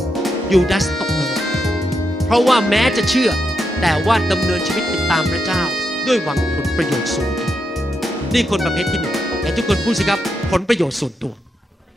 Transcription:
Already playing: C#3 F#3 A#3 C#4 D#4 F4 F#4 A#4 C5
0.00 D#2
0.15 C#4 F4 F#4 A#4, snare, closed hi-hat
0.25 snare, clap, closed hi-hat, tambourine
0.42 C#2 C#4 F4 F#4 A#4
0.53 C#2 G#4, open hi-hat
0.70 snare, closed hi-hat
0.81 D#2 A#4, kick, closed hi-hat, tambourine
1.09 D#3, kick, closed hi-hat, tambourine
1.26 closed hi-hat
1.36 C5, snare, clap, closed hi-hat, tambourine
1.54 D#2, kick
1.64 F2 C3 F3 G#3 C4 D#4 F4 G#4, kick, closed hi-hat, tambourine
1.82 F#2, closed hi-hat
1.92 F2, kick, closed hi-hat, tambourine
2.20 F2, kick, closed hi-hat, tambourine
2.37 C4 D#4 F4 G#4, snare, closed hi-hat
2.47 C5, snare, clap, closed hi-hat, tambourine
2.64 D#2 C4 D#4 F4 G#4
2.71 D5
2.75 D#2 D#5, open hi-hat
2.93 snare, closed hi-hat
3.03 kick, closed hi-hat, tambourine
3.31 D#2, closed hi-hat, tambourine
3.49 closed hi-hat
3.59 C#5, snare, clap, closed hi-hat, tambourine
3.76 D#2
3.86 G2 C#5, kick, closed hi-hat, tambourine
4.04 F#2, closed hi-hat
4.15 F2 C4 D#4 F4 G#4 D#5, closed hi-hat, tambourine
4.42 F2, kick, closed hi-hat, tambourine
4.59 C4 D#4 F4 A#4, snare, closed hi-hat
4.70 F5, snare, clap, closed hi-hat, tambourine
4.87 D#2 C4 D#4 F4 G#4
4.98 D#2, open hi-hat
5.15 snare, closed hi-hat
5.26 F2 D#5, kick, closed hi-hat, tambourine
5.53 F3, kick, closed hi-hat, tambourine
5.71 closed hi-hat
6.10 C#5
6.36 D#2 C#3 F#3 A#3 C#4 F4 F#4 A#4, kick, closed hi-hat, tambourine
6.65 D#2 C#5, kick, closed hi-hat, tambourine
6.81 C#4 F4 F#4 A#4, snare, closed hi-hat
6.92 snare, clap, closed hi-hat, tambourine
7.09 C#2 C#4 F4 F#4 A#4
7.20 C#2 D#5, open hi-hat
7.37 snare, closed hi-hat
7.48 kick, closed hi-hat, tambourine
7.76 C#2, closed hi-hat, tambourine
7.93 closed hi-hat
8.03 snare, clap, closed hi-hat, tambourine
8.21 C#2
8.31 F2, kick, closed hi-hat, tambourine
8.48 E2, closed hi-hat
8.58 D#2 C#4 D#4 F#4 A#4 C5 F#5, closed hi-hat, tambourine
8.87 D#2, kick, closed hi-hat, tambourine
9.04 C#4 F4 F#4 A#4 D#5, snare, closed hi-hat
9.14 snare, clap, closed hi-hat, tambourine
9.31 C#2 C#4 F4 F#4 A#4
9.42 C#2 C#5, open hi-hat
9.60 snare, closed hi-hat
9.70 D#2 C#5, kick, closed hi-hat, tambourine
9.98 D#3 A#4, kick, closed hi-hat, tambourine
10.15 closed hi-hat
10.25 G#4, snare, clap, closed hi-hat, tambourine
10.43 D#2, kick
10.53 G#1 C3 G#3 C4 D#4, kick, closed hi-hat, tambourine

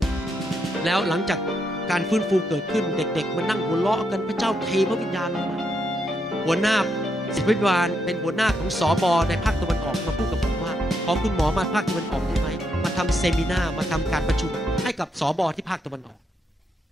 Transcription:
Already playing: C3 E3 G3 E4
0.02 C2 G3 C4 E4 C5 E5, kick, snare, crash
0.27 snare
0.40 snare
0.51 snare
0.64 snare
0.74 D3 G3 A#3 D4 F4 A#4 C5
0.99 G3 A#3 D4 F4 A#4
1.47 G3 A#3 D4 F4 A#4 D5
2.20 D5
2.68 C3 G3 A3 C4 F4 A4 C5
2.92 G3 A3 C4 F4 A4
3.17 C5
3.40 G3 A3 C4 F4 A4
4.37 F2 C#3 F3 G#3 C4 C#4 G#4
4.62 C5
4.86 F3 G#3 C#4 G#4 C#5
5.24 C5
5.34 F3 G#3 C4 C#4 G#4 F5
5.59 F5
6.08 D5
6.31 C3 G3 A3 C4 E4 A4
6.56 C5
6.79 G3 A3 C4 E4 C5
7.04 D5
7.27 G3 A3 C4 E4 A4 C5
8.49 G1 D3 G3 A#3 D4 F4 G4 A#4 C5 D5, kick, closed hi-hat
8.62 muted clean electric guitar stroke
8.72 G3 A#3 D4 F4 A#4, muted clean electric guitar stroke, closed hi-hat
8.86 G2 A#3 F4 G4 D5
8.97 muted clean electric guitar stroke, snare, closed hi-hat, tambourine
9.10 muted clean electric guitar stroke
9.21 G2 G3 A#3 D4 F4 G4 C5 D5, kick, closed hi-hat
9.34 A#3 F4 G4 D5
9.46 D2, muted clean electric guitar stroke, kick, closed hi-hat
9.59 muted clean electric guitar stroke
9.70 A#3 F4 G4 D5, kick, closed hi-hat
9.83 A#3 F4 G4 D5
9.94 D5, snare, closed hi-hat, tambourine
10.07 G1, muted clean electric guitar stroke
10.18 A#1 A#3 F4 G4 D5, open hi-hat
10.32 C2, muted clean electric guitar stroke
10.42 F1 C3 G3 A3 C4 F4 G4 A4 C5, kick, closed hi-hat
10.56 muted clean electric guitar stroke
10.66 G3 A3 C4 F4 A4, muted clean electric guitar stroke, closed hi-hat
10.80 F1 A3 C4 G4 C5
10.91 C5, muted clean electric guitar stroke, snare, closed hi-hat, tambourine
11.04 muted clean electric guitar stroke
11.15 A1 G3 A3 C4 F4 G4 A4 C5, closed hi-hat
11.28 A3 C4 G4 C5
11.39 F1, muted clean electric guitar stroke, kick, closed hi-hat
11.52 muted clean electric guitar stroke
11.63 A3 C4 G4 C5, closed hi-hat
11.76 muted clean electric guitar stroke
11.87 A5, muted clean electric guitar stroke, snare, closed hi-hat, tambourine
12.01 muted clean electric guitar stroke
12.11 F1 C#3 F3 G#3 C4 C#4 F4 G#4 F5, open hi-hat
12.25 muted clean electric guitar stroke
12.35 G#3 C#4 F4 C5, kick, closed hi-hat
12.49 muted clean electric guitar stroke
12.60 F3 G#3 C#4 G#4 C#5, muted clean electric guitar stroke, closed hi-hat
12.73 F2 G#3 C#4 F4 C5
12.84 muted clean electric guitar stroke, snare, closed hi-hat, tambourine
12.97 muted clean electric guitar stroke
13.08 G#1 F3 G#3 C4 C#4 F4 G#4 C5 F5, kick, closed hi-hat
13.21 G#3 C#4 F4 C5
13.33 G#1 F5, kick, closed hi-hat
13.46 muted clean electric guitar stroke
13.56 G#3 C#4 F4 C5 C#5, kick, closed hi-hat
13.70 G#3 C#4 F4 C5
13.81 C5, muted clean electric guitar stroke, snare, closed hi-hat, tambourine
13.94 F1, muted clean electric guitar stroke
14.05 A1 C3 G3 A3 C4 E4 A4, open hi-hat
14.18 E1, muted clean electric guitar stroke
14.29 A1 C4 E4 G4 A4 C5, kick, closed hi-hat
14.42 muted clean electric guitar stroke
14.53 G3 A3 C4 E4 A4 C5, muted clean electric guitar stroke, closed hi-hat
14.67 A1 C4 E4 G4 C5
14.78 C5, muted clean electric guitar stroke, snare, closed hi-hat, tambourine

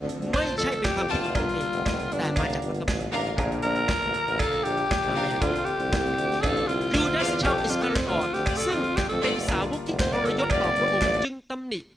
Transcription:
Already playing: D3 F3 A3 C4 D4 F4 A4
0.09 closed hi-hat
0.21 D2, closed hi-hat
0.33 F4 C5 D5 A5, kick, closed hi-hat, cowbell
0.47 closed hi-hat
0.58 F2 A4, closed hi-hat
0.72 closed hi-hat
0.84 G4, kick, snare, clap, cowbell
0.97 F2, closed hi-hat
1.09 G1 F4 D5 A5, open hi-hat
1.23 F1, closed hi-hat
1.33 G1 D3 G3 A#3 D4 F4 A#4, kick, closed hi-hat, cowbell
1.49 closed hi-hat
1.61 closed hi-hat
1.73 F1, closed hi-hat
1.86 F1, kick, snare, clap, cowbell
1.99 closed hi-hat
2.12 G1 D4, closed hi-hat
2.25 closed hi-hat
2.36 F1 D4 A#4 F5, kick, closed hi-hat, cowbell
2.50 closed hi-hat
2.62 G1, closed hi-hat
2.74 closed hi-hat
2.88 A1, kick, snare, clap, cowbell
3.00 closed hi-hat
3.12 A1 D4 A#4 F5, open hi-hat
3.27 closed hi-hat
3.37 A#1 A#2 F3 A#3 D4 A#4, kick, closed hi-hat, cowbell
3.52 closed hi-hat
3.62 A#1 A#4, closed hi-hat
3.75 closed hi-hat
3.88 kick, snare, clap, cowbell
4.02 A1, closed hi-hat
4.14 closed hi-hat
4.28 A1, closed hi-hat
4.39 D4 A4 A#4 F5, kick, closed hi-hat, cowbell
4.53 closed hi-hat
4.64 A#1 G4, closed hi-hat
4.77 closed hi-hat
4.91 kick, snare, clap, cowbell
5.04 A#1, closed hi-hat
5.16 A#1 D4 A#4 F5, open hi-hat
5.30 C2, closed hi-hat
5.40 D2 D3 A3 C4 E4 F4, kick, closed hi-hat, cowbell
5.50 F4
5.56 closed hi-hat
5.65 G4, closed hi-hat
5.80 C2, closed hi-hat
5.92 C2, kick, snare, clap, cowbell
6.06 closed hi-hat
6.18 D2, closed hi-hat
6.32 snare, closed hi-hat
6.42 A1 D4 A4 C5 F5, kick, closed hi-hat, cowbell
6.57 closed hi-hat
6.68 C2 F4, closed hi-hat
6.81 closed hi-hat
6.94 D2, kick, snare, clap, cowbell
7.07 closed hi-hat
7.19 E2 D4 C5 F5, open hi-hat
7.33 closed hi-hat
7.43 F2 F3 C4 D4 G4, kick, closed hi-hat, cowbell
7.47 A4
7.58 closed hi-hat
7.69 F2 F4, closed hi-hat
7.82 A4, closed hi-hat
7.95 C5, kick, snare, clap, cowbell
8.08 D2 F4, closed hi-hat
8.21 closed hi-hat
8.33 D2 G4, snare, closed hi-hat
8.46 A3 F4 D5, kick, closed hi-hat, cowbell
8.58 A4, closed hi-hat
8.71 F2 F4, closed hi-hat
8.84 closed hi-hat
8.96 G4, kick, snare, clap, cowbell
9.09 F2 A4, closed hi-hat
9.23 G1 A3 F4 D5, open hi-hat
9.36 F1, closed hi-hat
9.47 G1 G3 A#3 D4 F4 A#4, kick, closed hi-hat, cowbell
9.62 closed hi-hat
9.73 closed hi-hat
9.86 F1, closed hi-hat
9.99 F1 C5, kick, snare, clap, cowbell
10.13 D5, closed hi-hat
10.25 G1 A4, closed hi-hat
10.38 A#4, closed hi-hat
10.50 F1 A#3 G4 D5, kick, closed hi-hat, cowbell
10.64 closed hi-hat
10.76 G1, closed hi-hat
10.88 closed hi-hat
11.02 A1, kick, snare, clap, cowbell
11.14 closed hi-hat

